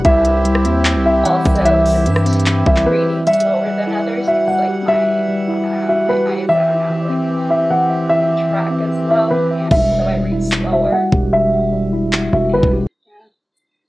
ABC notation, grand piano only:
X:1
M:4/4
L:1/8
Q:1/4=149
K:Em
V:1 name="Grand piano"
e4 z e f2 | e4- e e B z | e4 z e f2 | e4- e e B z |
e4 z e f2 | e4- e e B z | e4 z e f2 | e4- e e B z |]